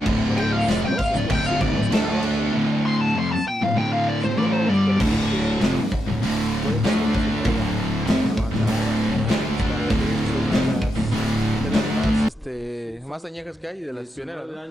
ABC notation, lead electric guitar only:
X:1
M:4/4
L:1/16
Q:1/4=98
K:Dm
V:1 name="Lead electric guitar"
z2 g f d g f d g f d2 A2 z2 | z2 c' a c' a g f g f d c d c d2 | z16 | z16 |
z16 |]